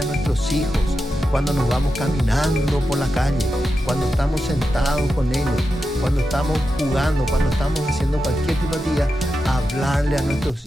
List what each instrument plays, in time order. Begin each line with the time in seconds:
Already playing: analog synth pad E3 A3 C#4 F#4
0.02 synth arpeggio sound F#4, analog polysynth F#4, closed hi-hat, ride, tambourine
0.14 detuned saw bass F#1, tambourine, claves
0.25 synth arpeggio sound A4, kick, tambourine, low conga
0.38 analog polysynth E4, synth arpeggio sound C#5
0.50 detuned saw bass F#1, closed hi-hat, ride, tambourine
0.62 detuned saw bass F#1, synth arpeggio sound F#4, tambourine
0.74 synth stab F#3 C#4 F#4, synth arpeggio sound F#4, kick, snare, tambourine, claves
0.87 detuned saw bass F#1, analog polysynth C#4, tambourine, low conga
0.99 synth arpeggio sound A4, closed hi-hat, ride, tambourine
1.11 detuned saw bass F#1, synth arpeggio sound C#5, tambourine
1.23 synth stab F#3 C#4 F#4, analog polysynth A4, kick, tambourine
1.35 synth arpeggio sound F#4, claves
1.47 detuned saw bass F#1, synth arpeggio sound F#4, analog polysynth A4, closed hi-hat, ride, tambourine, low conga
1.59 detuned saw bass F#1, synth stab F#3 C#4 F#4, tambourine
1.71 synth arpeggio sound A4, kick, snare, tambourine
1.83 detuned saw bass E1, synth arpeggio sound C#5, tambourine
1.95 analog polysynth A4, closed hi-hat, ride, tambourine, claves
2.08 detuned saw bass F#1, synth arpeggio sound F#4, tambourine, low conga
2.19 synth arpeggio sound F#4, kick, tambourine
2.32 analog polysynth G#4
2.44 detuned saw bass F#1, synth arpeggio sound A4, closed hi-hat, ride, tambourine
2.56 detuned saw bass F#1, synth arpeggio sound C#5, tambourine, claves
2.68 synth stab F#3 C#4 F#4, kick, snare, tambourine, low conga
2.80 detuned saw bass F#1, analog polysynth E4, synth arpeggio sound F#4, tambourine
2.92 synth arpeggio sound F#4, closed hi-hat, ride, tambourine
3.05 detuned saw bass F#1, tambourine
3.16 synth stab B2 F#3 B3, analog synth pad D3 B3, analog polysynth F#4, synth arpeggio sound A4, kick, tambourine, claves
3.29 synth arpeggio sound D5, low conga
3.40 detuned saw bass B1, analog polysynth F#4, closed hi-hat, ride, tambourine
3.52 detuned saw bass B1, synth stab B2 F#3 B3, synth arpeggio sound F#4, tambourine
3.65 synth arpeggio sound F#4, kick, snare, tambourine
3.77 detuned saw bass A1, tambourine, claves
3.89 analog polysynth F#4, synth arpeggio sound A4, closed hi-hat, ride, tambourine, low conga
4.01 detuned saw bass B1, synth arpeggio sound D5, tambourine
4.12 kick, tambourine
4.25 analog polysynth E4, synth arpeggio sound F#4
4.37 detuned saw bass B1, synth arpeggio sound F#4, closed hi-hat, ride, tambourine, claves
4.50 detuned saw bass B1, tambourine, low conga
4.61 synth stab B2 F#3 B3, synth arpeggio sound A4, kick, snare, tambourine
4.74 detuned saw bass B1, analog polysynth C#4, synth arpeggio sound D5, tambourine
4.86 closed hi-hat, ride, tambourine
4.98 detuned saw bass B1, synth arpeggio sound F#4, tambourine, claves
5.10 synth stab B2 F#3 B3, analog synth pad D4, analog polysynth F#4, synth arpeggio sound F#4, kick, tambourine, low conga
5.34 detuned saw bass B1, analog polysynth F#4, synth arpeggio sound A4, closed hi-hat, ride, tambourine
5.46 detuned saw bass B1, synth stab B2 F#3 B3, synth arpeggio sound D5, tambourine
5.58 kick, snare, tambourine, claves
5.71 detuned saw bass A1, synth arpeggio sound F#4, tambourine, low conga
5.82 synth arpeggio sound F#4, analog polysynth G#4, closed hi-hat, ride, tambourine
5.95 detuned saw bass B1, tambourine
6.06 synth arpeggio sound A4, kick, tambourine
6.19 analog polysynth B4, synth arpeggio sound D5, tambourine, claves
6.31 detuned saw bass B1, closed hi-hat, ride, tambourine, low conga
6.43 detuned saw bass F#1, synth arpeggio sound C#4, tambourine
6.55 synth stab B2 F#3 B3, synth arpeggio sound F#4, kick, snare, tambourine
6.67 detuned saw bass B1, analog polysynth C#5, tambourine
6.79 synth arpeggio sound D5, closed hi-hat, ride, tambourine, claves
6.92 detuned saw bass B1, synth arpeggio sound F#4, tambourine, low conga
7.03 synth stab D3 A3 D4, analog synth pad F#3 A3, synth arpeggio sound F#4, analog polysynth A4, kick, tambourine
7.16 synth arpeggio sound A5
7.28 detuned saw bass D2, synth arpeggio sound A4, analog polysynth A4, closed hi-hat, ride, tambourine, claves
7.40 detuned saw bass D2, synth stab D3 A3 D4, synth arpeggio sound D5, tambourine, low conga
7.51 kick, snare, tambourine
7.64 detuned saw bass A1, synth arpeggio sound F#4, tambourine
7.76 synth arpeggio sound F#4, analog polysynth A4, closed hi-hat, ride, tambourine
7.88 detuned saw bass D2, synth arpeggio sound A5, tambourine, claves
8.00 synth arpeggio sound A4, kick, tambourine, low conga
8.13 analog polysynth A4, synth arpeggio sound D5
8.24 detuned saw bass D2, closed hi-hat, ride, tambourine
8.37 detuned saw bass D2, synth arpeggio sound F#4, tambourine
8.49 synth stab D3 A3 D4, synth arpeggio sound F#4, kick, snare, tambourine, claves
8.61 detuned saw bass D2, analog polysynth E4, synth arpeggio sound A5, tambourine, low conga
8.73 synth arpeggio sound A4, closed hi-hat, ride, tambourine
8.85 detuned saw bass D2, synth arpeggio sound D5, tambourine
8.97 synth stab D3 A3 D4, analog polysynth F#4, kick, tambourine
9.09 synth arpeggio sound F#4, claves
9.21 detuned saw bass D2, synth arpeggio sound F#4, analog polysynth F#4, closed hi-hat, ride, tambourine, low conga
9.33 detuned saw bass D2, synth stab D3 A3 D4, synth arpeggio sound A5, tambourine
9.45 synth arpeggio sound A4, kick, snare, tambourine
9.58 detuned saw bass A1, synth arpeggio sound D5, tambourine
9.69 analog polysynth F#4, closed hi-hat, ride, tambourine, claves
9.82 detuned saw bass D2, synth arpeggio sound F#4, tambourine, low conga
9.94 synth arpeggio sound F#4, kick, tambourine
10.06 analog polysynth E4, synth arpeggio sound A5
10.18 detuned saw bass D2, synth arpeggio sound A4, closed hi-hat, ride, tambourine
10.30 detuned saw bass D2, synth arpeggio sound D5, tambourine, claves
10.42 synth stab D3 A3 D4, kick, snare, tambourine, low conga